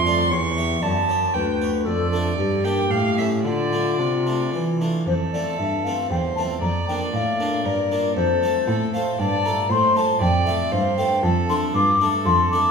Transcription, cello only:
Already playing: F2
0.31 E2
0.83 F#2
1.35 D2
1.87 F2
2.38 G2
2.90 A2
3.44 D3
3.99 C3
4.53 E3
5.06 F2
5.59 G2
6.11 E2
6.62 F2
7.13 A2
7.65 G2
8.16 F2
8.68 A2
9.19 G2
9.70 A2
10.21 F2
10.72 G2
11.24 F2
11.74 G2
12.26 F2

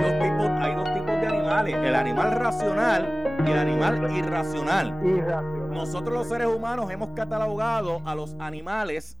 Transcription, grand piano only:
0.00 D#4 D#5
0.20 G#4 G#5
0.42 F#4 F#5
1.07 E4 E5
1.29 D#4 D#5
1.73 D#4 D#5
1.95 G#4 G#5
2.16 F#4 F#5
2.60 D#4 D#5
2.81 E4 E5
3.03 D#4 D#5
3.25 C#4 C#5
3.47 D#4

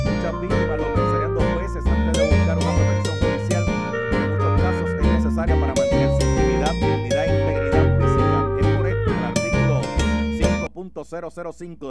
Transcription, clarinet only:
0.33 F4
0.49 A#4
0.95 G#4
1.24 G4
1.39 F4
3.93 A#4
4.39 G#4
4.56 A#4
4.85 A#4
5.01 F4
7.55 A#4
8.00 G#4
8.45 G4
8.90 A#4

